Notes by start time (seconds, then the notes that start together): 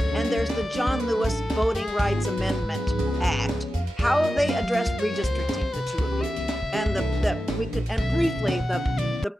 0.00 D2 D4 A4 C#5, kick, crash
0.11 F#3 C#4 D4 A4
0.24 hi-hat pedal, ride
0.37 D2
0.49 D5, snare, ride
0.62 D3
0.74 F#3 C#4 D4 A4, muted upright bass stroke, hi-hat pedal, ride
0.87 D2, kick
1.00 B4, ride
1.24 A1 A4, kick, hi-hat pedal, ride
1.49 D2, snare, ride
1.62 kick
1.74 F#2 G#4, hi-hat pedal, ride
1.87 muted upright bass stroke, ride
1.99 G#1 F#3 B3 D#4 G#4, kick, ride
2.11 F#3 B3 D#4 F4
2.24 B4, hi-hat pedal, ride
2.37 G#1, ride
2.49 snare, ride
2.62 G#2
2.74 F#3 B3 D#4 G#4, muted upright bass stroke, hi-hat pedal, ride
2.87 G#1, kick
2.98 C#2 F3 B3 C#4 G#4, ride
3.13 snare
3.24 G#1, kick, hi-hat pedal, ride
3.48 C#2 C#5, snare, ride
3.74 F2 F5, hi-hat pedal, ride
3.87 muted upright bass stroke, ride
3.99 F#2 F#3 A#3 F4 G#4 D#5, kick, ride
4.12 F#3 A#3 F4 A#4
4.24 hi-hat pedal, ride
4.37 F#2
4.48 F5, snare, ride
4.62 F#3
4.73 F#3 A#3 F4 A#4, muted upright bass stroke, hi-hat pedal, ride
4.87 F#2, kick
4.99 C#5, ride
5.13 snare
5.23 C#2 C5, kick, hi-hat pedal, ride
5.37 snare
5.48 F#2, snare, ride
5.62 kick
5.73 C3 B4, hi-hat pedal, ride
5.86 muted upright bass stroke, ride
5.98 C#2 E3 B3 C#4 G4, kick, ride
6.11 E3 B3 C#4 G4
6.22 E5, hi-hat pedal, ride
6.36 C#2, ride
6.48 snare, ride
6.62 C#3
6.73 E3 B3 C#4 G4, muted upright bass stroke, hi-hat pedal, ride
6.86 G2, kick
6.98 C2 E3 A#3 D4 A4, ride
7.11 snare
7.23 G2, kick, hi-hat pedal, ride
7.48 A1, snare, ride
7.73 A#1, hi-hat pedal, ride
7.86 ride
7.98 B1 D3 B3 C#4 A4 E5, kick, ride, muted conga
8.12 D3 B3 C#4 A4
8.23 hi-hat pedal, ride
8.35 B1
8.47 F#5, snare, ride, high conga
8.60 B2
8.72 D3 B3 C#4 E4, muted upright bass stroke, hi-hat pedal, ride
8.85 B1, kick
8.97 D5, ride, muted conga, high conga
9.17 D5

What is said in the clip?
and there's the john lewis voting rights amendment act. How they address redistricting the two of you? And the that we can and briefly the the